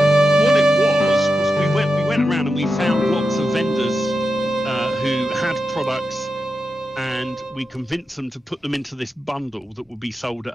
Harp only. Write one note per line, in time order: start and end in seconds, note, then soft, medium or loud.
0.00 0.99 G2 soft
0.00 1.02 D3 soft
0.00 0.96 A3 soft
0.00 0.46 C4 soft
0.46 2.23 C4 soft
1.00 2.69 G2 soft
1.56 2.84 D3 soft
2.17 2.84 B3 soft
2.62 7.34 C2 soft
2.70 7.42 G2 soft
2.78 7.49 C3 soft
2.86 7.58 A3 soft
2.94 7.65 E4 soft
3.01 7.72 G4 soft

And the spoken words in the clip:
what it was was we went we went around and we found lots of vendors uh, who had products and we convinced them to put them into this bundle that would be sold at